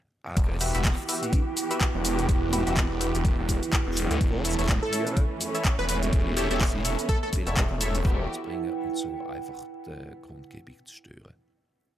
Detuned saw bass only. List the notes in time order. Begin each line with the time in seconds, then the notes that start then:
0.37 E1
0.75 E1
1.95 E1
2.29 E1
2.67 E1
2.91 E1
3.15 E1
3.39 E1
3.87 E1
4.11 D2
4.21 E1
4.59 E1
5.79 E1
6.13 E1
6.51 E1
6.75 E1
7.47 E1
7.71 E1
8.05 E1